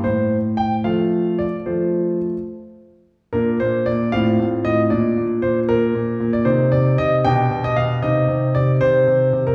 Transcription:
<<
  \new Staff \with { instrumentName = "Grand piano" } { \time 6/8 \key bes \major \tempo 4. = 76 << { c''4 g''8 f''4 d''8 | c''4. r4. | bes'8 c''8 d''8 f''4 ees''8 | d''4 c''8 bes'4~ bes'16 d''16 |
c''8 d''8 ees''8 g''8. ees''16 f''8 | ees''4 d''8 c''4~ c''16 bes'16 | } \\ { r2. | r2. | <d' f'>4. <c' f'>4. | <d' f'>2. |
ees'4. <d' g'>4. | <ees' g'>2. | } >> }
  \new Staff \with { instrumentName = "Grand piano" } { \clef bass \time 6/8 \key bes \major a,4. <f a f'>4. | <f a f'>4. r4. | bes,8 bes,8 bes,8 a,8 a,8 a,8 | bes,8 bes,8 bes,8 bes,8 bes,8 bes,8 |
c8 c8 c8 b,8 b,8 b,8 | c8 c8 c8 c8 c8 c8 | }
>>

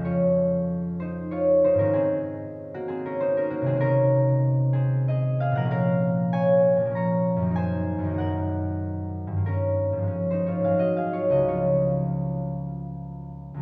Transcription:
<<
  \new Staff \with { instrumentName = "Harp" } { \time 3/4 \key des \major \tempo 4 = 95 <f' aes' des'' ees''>4. <ees' c''>8 <f' des''>8 <ees' c''>16 <des' bes'>16 | <c' aes'>4~ <c' aes'>16 <bes ges'>16 <c' aes'>16 <des' bes'>16 <ees' c''>16 <des' bes'>16 <bes ges'>16 <c' aes'>16 | <des' bes'>4. <c' aes'>8 <aes' ees''>8 <aes' f''>16 <bes' ges''>16 | <bes' f''>4 <des'' aes''>4 <des'' bes''>4 |
<c'' aes''>4 <bes' ges''>2 | <des' bes'>4~ <des' bes'>16 <ees' c''>16 <f' des''>16 <aes' f''>16 <ges' ees''>16 <aes' f''>16 <f' des''>16 <ges' ees''>16 | <f' des''>2. | }
  \new Staff \with { instrumentName = "Harp" } { \clef bass \time 3/4 \key des \major <f, f aes des'>2. | <aes, ees aes>2. | <c ees aes c'>2. | <bes, f bes des'>2 <bes, f bes des'>4 |
<ges, ees bes ees'>4 <ges, ees bes ees'>2 | <g, ees bes>4 <aes, f aes des'>4 <aes, ges aes c'>4 | <des, f aes des'>2. | }
>>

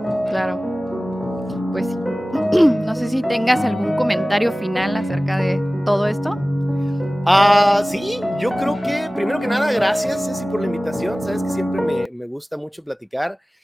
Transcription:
<<
  \new Staff \with { instrumentName = "Grand piano" } { \time 4/4 \key fis \mixolydian \tempo 4 = 101 dis''8 cis''2~ cis''8 r8 b'8 | dis''4. e''8 fis''8 dis''8 cis''8 b'8 | b'4 ais'2~ ais'8 b'8 | dis''4. e''8 fis''8 e''4 b'8 |
dis''8 cis''2~ cis''8 r8 ais'8 | }
  \new Staff \with { instrumentName = "Grand piano" } { \clef bass \time 4/4 \key fis \mixolydian b,,8 fis,8 ais8 fis8 b,,8 fis,8 ais8 fis8 | gis,8 dis8 b8 fis8 gis,8 dis8 b8 fis8 | fis,8 cis8 cis'8 fis8 fis,8 cis8 cis'8 fis8 | b,,8 fis,8 b8 fis8 b,,8 b,8 cis'8 gis8 |
b,,8 fis,8 cis'8 ais8 b,,8 fis,8 cis'8 ais8 | }
>>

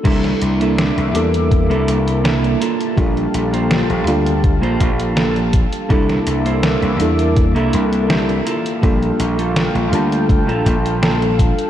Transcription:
<<
  \new Staff \with { instrumentName = "Analog synth pad" } { \time 4/4 \key c \mixolydian \tempo 4 = 82 << { <bes e'' d'''>2.~ <bes e'' d'''>8 <g' f''>8~ | <g' f''>1 | <bes e'' d'''>2.~ <bes e'' d'''>8 <a' f''>8~ | <a' f''>1 | } \\ { a''1~ | a''1~ | a''2.~ a''8 g''8~ | g''1 | } >> }
  \new Staff \with { instrumentName = "Clean electric guitar" } { \time 4/4 \key c \mixolydian <bes d' e' a'>8 r16 <bes d' e' a'>8. r8. <bes d' e' a'>16 r8 <bes d' e' a'>8 <bes f' a'>8~ | <bes f' a'>8 r16 <bes f' c''>8. r8. <bes f' c''>16 r8 <bes f' a'>8 r8 | <bes d' e' a'>8 r16 <bes d' e' c''>8. r8. <bes d' e' a'>16 r8 <bes d' e' g'>8 <bes f' a'>8~ | <bes f' a'>8 r16 <bes f' a'>8. r8. <bes f' a'>16 r8 <bes f' a'>8 r8 | }
  \new Staff \with { instrumentName = "FM electric piano" } { \time 4/4 \key c \mixolydian <g bes d' e' a'>4. <g bes d' e' a'>2 r8 | <g bes d' f' a'>4. <g bes d' f' a'>2~ <g bes d' f' a'>8 | <g bes d' e' a'>4. <g bes d' e' a'>2 r8 | <g bes d' f' a'>4. <g bes d' f' a''>2~ <g bes d' f' a''>8 | }
  \new Staff \with { instrumentName = "Slap bass" } { \clef bass \time 4/4 \key c \mixolydian c,16 r16 c,8. c,16 e,8. c,16 c,4 r8 | bes,,16 r16 bes,,8. bes,,16 d,8. bes,,16 bes,,4~ bes,,16 r16 | c,16 r16 c,8. c,16 e,8. c,16 c,4 r8 | bes,,16 r16 bes,,8. bes,,16 d,8. bes,,16 bes,,4~ bes,,16 r16 | }
  \new DrumStaff \with { instrumentName = "Drums" } \drummode { \time 4/4 <cymc hh bd>16 <hh sn>16 hh16 hh16 <hh sn>16 hh16 hh16 hh16 <hh bd>16 hh16 hh16 hh16 <hh sn>16 hh16 hh16 hh16 | <hh bd>16 hh16 hh16 hh16 <hh sn>16 hh16 hh16 hh16 <hh bd>16 hh16 <hh bd>16 hh16 <hh sn>16 hh16 <hh bd>16 hh16 | <hh bd>16 <hh sn>16 hh16 hh16 <hh sn>16 hh16 hh16 hh16 <hh bd>16 hh16 hh16 hh16 <hh sn>16 hh16 hh16 hh16 | <hh bd>16 hh16 hh16 hh16 <hh sn>16 hh16 hh16 hh16 <hh bd>16 hh16 <hh bd>16 hh16 <hh sn>16 hh16 <hh bd>16 hh16 | }
>>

